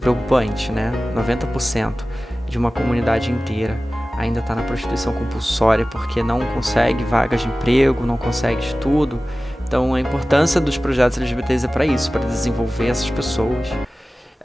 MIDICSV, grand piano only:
0, 0, Header, 1, 2, 480
1, 0, Start_track
1, 0, Key_signature, -5, "major"
1, 0, Tempo, 456274
1, 975, Time_signature, 4, 2, 24, 8
1, 14569, End_track
2, 0, Start_track
2, 0, Title_t, "Grand piano"
2, 0, Program_c, 0, 0
2, 9, Note_on_c, 0, 59, 63
2, 16, Note_on_c, 0, 66, 72
2, 19, Note_on_c, 0, 44, 60
2, 22, Note_on_c, 0, 68, 72
2, 24, Note_on_c, 0, 75, 89
2, 68, Note_on_c, 0, 60, 80
2, 75, Note_off_c, 0, 59, 0
2, 499, Note_off_c, 0, 75, 0
2, 503, Note_on_c, 0, 80, 63
2, 511, Note_on_c, 0, 77, 52
2, 720, Note_off_c, 0, 44, 0
2, 750, Note_off_c, 0, 80, 0
2, 755, Note_off_c, 0, 77, 0
2, 767, Note_on_c, 0, 75, 60
2, 774, Note_on_c, 0, 72, 47
2, 804, Note_off_c, 0, 66, 0
2, 807, Note_off_c, 0, 68, 0
2, 830, Note_off_c, 0, 60, 0
2, 968, Note_on_c, 0, 59, 87
2, 971, Note_off_c, 0, 75, 0
2, 977, Note_on_c, 0, 66, 71
2, 978, Note_on_c, 0, 47, 76
2, 979, Note_on_c, 0, 70, 77
2, 986, Note_on_c, 0, 75, 91
2, 1105, Note_off_c, 0, 59, 0
2, 1110, Note_off_c, 0, 66, 0
2, 1111, Note_off_c, 0, 70, 0
2, 1114, Note_off_c, 0, 75, 0
2, 1224, Note_off_c, 0, 72, 0
2, 1238, Note_on_c, 0, 59, 81
2, 1244, Note_on_c, 0, 66, 68
2, 1249, Note_on_c, 0, 70, 71
2, 1253, Note_on_c, 0, 77, 90
2, 1680, Note_off_c, 0, 47, 0
2, 1724, Note_off_c, 0, 59, 0
2, 1727, Note_off_c, 0, 66, 0
2, 1729, Note_off_c, 0, 70, 0
2, 1731, Note_off_c, 0, 77, 0
2, 2897, Note_on_c, 0, 61, 83
2, 2898, Note_on_c, 0, 68, 73
2, 2903, Note_on_c, 0, 49, 71
2, 2906, Note_on_c, 0, 72, 77
2, 2910, Note_on_c, 0, 77, 97
2, 3031, Note_off_c, 0, 61, 0
2, 3031, Note_off_c, 0, 68, 0
2, 3035, Note_off_c, 0, 72, 0
2, 3037, Note_off_c, 0, 77, 0
2, 3171, Note_on_c, 0, 61, 80
2, 3173, Note_on_c, 0, 68, 68
2, 3175, Note_on_c, 0, 72, 77
2, 3182, Note_on_c, 0, 76, 72
2, 3224, Note_off_c, 0, 76, 0
2, 3240, Note_on_c, 0, 77, 87
2, 3603, Note_off_c, 0, 49, 0
2, 3650, Note_off_c, 0, 61, 0
2, 3651, Note_off_c, 0, 68, 0
2, 3652, Note_off_c, 0, 72, 0
2, 3685, Note_off_c, 0, 77, 0
2, 4129, Note_on_c, 0, 84, 67
2, 4136, Note_on_c, 0, 80, 55
2, 4330, Note_off_c, 0, 84, 0
2, 4333, Note_off_c, 0, 80, 0
2, 4343, Note_on_c, 0, 82, 70
2, 4592, Note_off_c, 0, 82, 0
2, 4609, Note_on_c, 0, 80, 64
2, 4615, Note_on_c, 0, 77, 55
2, 4811, Note_off_c, 0, 77, 0
2, 4813, Note_on_c, 0, 61, 79
2, 4822, Note_on_c, 0, 66, 77
2, 4826, Note_on_c, 0, 70, 78
2, 4827, Note_on_c, 0, 77, 97
2, 4948, Note_off_c, 0, 61, 0
2, 4953, Note_off_c, 0, 66, 0
2, 4955, Note_off_c, 0, 70, 0
2, 4955, Note_off_c, 0, 77, 0
2, 5061, Note_off_c, 0, 80, 0
2, 5078, Note_on_c, 0, 61, 81
2, 5081, Note_on_c, 0, 66, 74
2, 5087, Note_on_c, 0, 70, 76
2, 5089, Note_on_c, 0, 80, 90
2, 5563, Note_off_c, 0, 61, 0
2, 5565, Note_off_c, 0, 66, 0
2, 5568, Note_off_c, 0, 70, 0
2, 5569, Note_off_c, 0, 80, 0
2, 6045, Note_on_c, 0, 89, 67
2, 6052, Note_on_c, 0, 85, 54
2, 6247, Note_off_c, 0, 89, 0
2, 6251, Note_off_c, 0, 85, 0
2, 6265, Note_on_c, 0, 87, 68
2, 6271, Note_on_c, 0, 84, 64
2, 6512, Note_off_c, 0, 87, 0
2, 6515, Note_off_c, 0, 84, 0
2, 6528, Note_on_c, 0, 85, 65
2, 6531, Note_on_c, 0, 82, 57
2, 6733, Note_on_c, 0, 63, 88
2, 6735, Note_on_c, 0, 68, 78
2, 6738, Note_on_c, 0, 44, 71
2, 6743, Note_on_c, 0, 72, 80
2, 6748, Note_on_c, 0, 80, 93
2, 6868, Note_off_c, 0, 63, 0
2, 6869, Note_off_c, 0, 68, 0
2, 6873, Note_off_c, 0, 72, 0
2, 6875, Note_off_c, 0, 80, 0
2, 6980, Note_off_c, 0, 85, 0
2, 6981, Note_off_c, 0, 82, 0
2, 7002, Note_on_c, 0, 63, 83
2, 7008, Note_on_c, 0, 68, 74
2, 7012, Note_on_c, 0, 72, 72
2, 7016, Note_on_c, 0, 80, 85
2, 7217, Note_off_c, 0, 80, 0
2, 7226, Note_on_c, 0, 84, 64
2, 7233, Note_on_c, 0, 80, 53
2, 7439, Note_off_c, 0, 44, 0
2, 7472, Note_off_c, 0, 84, 0
2, 7476, Note_off_c, 0, 80, 0
2, 7485, Note_off_c, 0, 63, 0
2, 7486, Note_on_c, 0, 87, 64
2, 7488, Note_off_c, 0, 68, 0
2, 7490, Note_off_c, 0, 72, 0
2, 7493, Note_on_c, 0, 84, 60
2, 7696, Note_on_c, 0, 64, 87
2, 7703, Note_on_c, 0, 67, 72
2, 7707, Note_on_c, 0, 70, 83
2, 7711, Note_on_c, 0, 78, 93
2, 7939, Note_off_c, 0, 87, 0
2, 7942, Note_off_c, 0, 84, 0
2, 8483, Note_off_c, 0, 64, 0
2, 8486, Note_off_c, 0, 67, 0
2, 8488, Note_off_c, 0, 70, 0
2, 8490, Note_off_c, 0, 78, 0
2, 8651, Note_on_c, 0, 63, 81
2, 8654, Note_on_c, 0, 70, 77
2, 8659, Note_on_c, 0, 71, 77
2, 8660, Note_on_c, 0, 47, 75
2, 8662, Note_on_c, 0, 78, 92
2, 8786, Note_off_c, 0, 63, 0
2, 8788, Note_off_c, 0, 70, 0
2, 8790, Note_off_c, 0, 71, 0
2, 8792, Note_off_c, 0, 78, 0
2, 8921, Note_on_c, 0, 63, 77
2, 8921, Note_on_c, 0, 70, 71
2, 8928, Note_on_c, 0, 71, 73
2, 8934, Note_on_c, 0, 73, 89
2, 9359, Note_off_c, 0, 47, 0
2, 9404, Note_off_c, 0, 63, 0
2, 9404, Note_off_c, 0, 70, 0
2, 9407, Note_off_c, 0, 71, 0
2, 9410, Note_off_c, 0, 73, 0
2, 10563, Note_on_c, 0, 61, 86
2, 10569, Note_on_c, 0, 49, 72
2, 10570, Note_on_c, 0, 68, 77
2, 10572, Note_on_c, 0, 71, 81
2, 10574, Note_on_c, 0, 77, 94
2, 10702, Note_off_c, 0, 61, 0
2, 10706, Note_off_c, 0, 68, 0
2, 10706, Note_off_c, 0, 71, 0
2, 10707, Note_off_c, 0, 77, 0
2, 10829, Note_on_c, 0, 61, 76
2, 10835, Note_on_c, 0, 68, 72
2, 10842, Note_on_c, 0, 71, 74
2, 10844, Note_on_c, 0, 77, 90
2, 11274, Note_off_c, 0, 49, 0
2, 11318, Note_off_c, 0, 61, 0
2, 11321, Note_off_c, 0, 68, 0
2, 11324, Note_off_c, 0, 71, 0
2, 11326, Note_off_c, 0, 77, 0
2, 11802, Note_on_c, 0, 77, 66
2, 11807, Note_on_c, 0, 73, 54
2, 12005, Note_off_c, 0, 77, 0
2, 12008, Note_off_c, 0, 73, 0
2, 12017, Note_on_c, 0, 80, 78
2, 12027, Note_on_c, 0, 77, 60
2, 12267, Note_off_c, 0, 80, 0
2, 12270, Note_off_c, 0, 77, 0
2, 12286, Note_on_c, 0, 77, 65
2, 12293, Note_on_c, 0, 73, 54
2, 12495, Note_on_c, 0, 61, 93
2, 12498, Note_on_c, 0, 67, 78
2, 12499, Note_on_c, 0, 51, 76
2, 12502, Note_on_c, 0, 70, 79
2, 12509, Note_on_c, 0, 75, 95
2, 12629, Note_off_c, 0, 61, 0
2, 12630, Note_off_c, 0, 67, 0
2, 12632, Note_off_c, 0, 70, 0
2, 12635, Note_off_c, 0, 75, 0
2, 12739, Note_off_c, 0, 77, 0
2, 12743, Note_off_c, 0, 73, 0
2, 12757, Note_on_c, 0, 61, 77
2, 12764, Note_on_c, 0, 67, 75
2, 12769, Note_on_c, 0, 70, 77
2, 12774, Note_on_c, 0, 73, 85
2, 13201, Note_off_c, 0, 51, 0
2, 13243, Note_off_c, 0, 61, 0
2, 13246, Note_off_c, 0, 67, 0
2, 13249, Note_off_c, 0, 70, 0
2, 13251, Note_off_c, 0, 73, 0
2, 13457, Note_on_c, 0, 60, 89
2, 13460, Note_on_c, 0, 66, 85
2, 13464, Note_on_c, 0, 44, 71
2, 13467, Note_on_c, 0, 68, 83
2, 13472, Note_on_c, 0, 75, 93
2, 13945, Note_off_c, 0, 75, 0
2, 13949, Note_on_c, 0, 77, 68
2, 14164, Note_off_c, 0, 44, 0
2, 14195, Note_off_c, 0, 77, 0
2, 14211, Note_on_c, 0, 75, 67
2, 14217, Note_on_c, 0, 72, 58
2, 14245, Note_off_c, 0, 60, 0
2, 14247, Note_off_c, 0, 66, 0
2, 14250, Note_off_c, 0, 68, 0
2, 14414, Note_on_c, 0, 61, 83
2, 14422, Note_on_c, 0, 65, 81
2, 14425, Note_on_c, 0, 44, 76
2, 14426, Note_on_c, 0, 68, 79
2, 14431, Note_on_c, 0, 77, 89
2, 14550, Note_off_c, 0, 61, 0
2, 14554, Note_off_c, 0, 65, 0
2, 14556, Note_off_c, 0, 68, 0
2, 14558, Note_off_c, 0, 77, 0
2, 14569, Note_off_c, 0, 44, 0
2, 14569, Note_off_c, 0, 72, 0
2, 14569, Note_off_c, 0, 75, 0
2, 14569, End_track
0, 0, End_of_file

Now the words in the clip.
preocupante, né? 90% de uma comunidade inteira ainda está na prostituição compulsória porque não consegue vagas de emprego, não consegue estudo. Então, a importância dos projetos LGBTs é para isso, para desenvolver essas pessoas, uh,